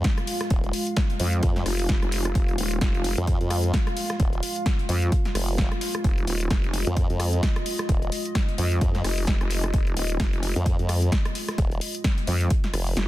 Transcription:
Already playing: G#3 F4 F5
0.04 kick, snare, closed hi-hat
0.18 cross-stick, closed hi-hat
0.27 closed hi-hat, open hi-hat
0.41 cross-stick, snare, closed hi-hat
0.50 D#1, kick, closed hi-hat
0.64 closed hi-hat
0.73 closed hi-hat, open hi-hat
0.87 closed hi-hat
0.96 kick, snare, closed hi-hat
1.10 closed hi-hat
1.20 F2, closed hi-hat, open hi-hat
1.33 closed hi-hat
1.43 F2, kick, closed hi-hat
1.56 snare, closed hi-hat
1.66 F1, cross-stick, open hi-hat
1.79 closed hi-hat, open hi-hat
1.89 kick, snare, closed hi-hat
2.02 F1, cross-stick, closed hi-hat
2.12 snare, closed hi-hat, open hi-hat
2.25 cross-stick, closed hi-hat
2.35 F1, kick, closed hi-hat
2.48 closed hi-hat
2.58 D#1, closed hi-hat, open hi-hat
2.72 closed hi-hat
2.81 F1, kick, snare, closed hi-hat
2.95 closed hi-hat
3.04 closed hi-hat, open hi-hat
3.18 F2, closed hi-hat
3.27 kick, closed hi-hat
3.41 F2, closed hi-hat
3.51 cross-stick, closed hi-hat, open hi-hat
3.64 closed hi-hat
3.74 kick, snare, closed hi-hat
3.87 cross-stick, closed hi-hat
3.97 closed hi-hat, open hi-hat
4.10 cross-stick, snare, closed hi-hat
4.20 D#1, kick, closed hi-hat
4.33 closed hi-hat
4.43 closed hi-hat, open hi-hat
4.56 closed hi-hat
4.66 kick, snare, closed hi-hat
4.79 closed hi-hat
4.89 F2, closed hi-hat, open hi-hat
5.02 closed hi-hat
5.12 kick, closed hi-hat
5.25 snare, closed hi-hat
5.35 F1, cross-stick, open hi-hat
5.48 closed hi-hat, open hi-hat
5.58 kick, snare, closed hi-hat
5.72 cross-stick, closed hi-hat
5.81 snare, closed hi-hat, open hi-hat
5.95 cross-stick
6.04 F1 D#5, kick, closed hi-hat
6.18 closed hi-hat
6.27 D#1, closed hi-hat, open hi-hat
6.41 closed hi-hat
6.50 F1, kick, snare, closed hi-hat
6.64 closed hi-hat
6.74 closed hi-hat, open hi-hat
6.87 F2, closed hi-hat
6.97 kick, closed hi-hat
7.10 F2, closed hi-hat
7.20 cross-stick, closed hi-hat, open hi-hat
7.33 closed hi-hat
7.43 kick, snare, closed hi-hat
7.56 cross-stick, closed hi-hat
7.66 closed hi-hat, open hi-hat
7.79 cross-stick, snare, closed hi-hat
7.89 D#1, kick, closed hi-hat
8.02 closed hi-hat
8.12 closed hi-hat, open hi-hat
8.25 closed hi-hat
8.35 kick, snare, closed hi-hat
8.49 closed hi-hat
8.58 F2, closed hi-hat, open hi-hat
8.72 closed hi-hat
8.81 F2, kick, closed hi-hat
8.95 snare, closed hi-hat
9.04 F1, cross-stick, open hi-hat
9.18 closed hi-hat, open hi-hat
9.27 kick, snare, closed hi-hat
9.41 F1, cross-stick, closed hi-hat
9.51 snare, closed hi-hat, open hi-hat
9.64 cross-stick
9.74 F1, kick, closed hi-hat
9.87 closed hi-hat
9.97 D#1, closed hi-hat, open hi-hat
10.10 closed hi-hat
10.20 F1, kick, snare, closed hi-hat
10.33 closed hi-hat
10.43 closed hi-hat, open hi-hat
10.56 F2, closed hi-hat
10.66 kick, closed hi-hat
10.79 F2, closed hi-hat
10.89 cross-stick, closed hi-hat, open hi-hat
11.02 closed hi-hat
11.12 kick, snare, closed hi-hat
11.25 cross-stick, closed hi-hat
11.35 closed hi-hat, open hi-hat
11.48 cross-stick, snare, closed hi-hat
11.58 D#1, kick, closed hi-hat
11.72 closed hi-hat
11.81 closed hi-hat, open hi-hat
11.95 closed hi-hat
12.04 kick, snare, closed hi-hat
12.18 closed hi-hat
12.27 F2, closed hi-hat, open hi-hat
12.41 closed hi-hat
12.50 kick, closed hi-hat
12.64 snare, closed hi-hat
12.73 F1, cross-stick, closed hi-hat, open hi-hat
12.87 open hi-hat
12.97 F1, snare, closed hi-hat

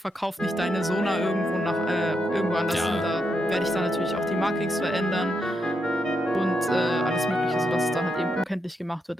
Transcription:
0.39 E2 E3 G#4 E5
0.51 G#3
0.61 B3 A4
0.71 G#3
0.81 E3 B4
0.92 G#3
1.03 B3 D#5
1.14 G#3
1.24 E3 C#5
1.34 G#3
1.45 B3
1.56 G#3
1.66 G#2 E3 B4
1.77 G#3
1.87 B3
1.98 G#3
2.08 E3
2.18 G#3
2.29 B3 C#5
2.39 G#3
2.49 E3 B4
2.60 G#3
2.71 B3 G#4
2.81 G#3
2.92 C#2 E3 E4 E5
3.03 G#3
3.13 C#4 F#4
3.23 G#3
3.33 E3 G#4
3.44 G#3
3.54 C#4 B4
3.65 G#3
3.75 E3 A4
3.86 G#3
3.97 C#4
4.07 G#3
4.16 E2 E3 G#4
4.27 G#3
4.38 C#4
4.48 G#3
4.59 E3
4.69 G#3
4.79 C#4 A4
4.90 G#3
5.00 E3 G#4
5.10 G#3
5.21 C#4 E4
5.31 G#3
5.42 A#2 F#4
5.62 E3 C#4 G#4 F#5
5.83 A#2 A#4
6.04 E3 C#4 D#5 F#5
6.26 A#2 C#5
6.46 E3 C#4 F#5
6.67 B2 D#3 B3 B4 F#5
6.89 D#3 B3 C#5 F#5
7.10 B2 D#5
7.31 D#3 B3 F#5
7.52 B2 D#5
7.73 D#3 B3 F#5
7.94 D#3 G#4
8.15 F#3 B3 A#4 F#5
8.36 D#3 B4

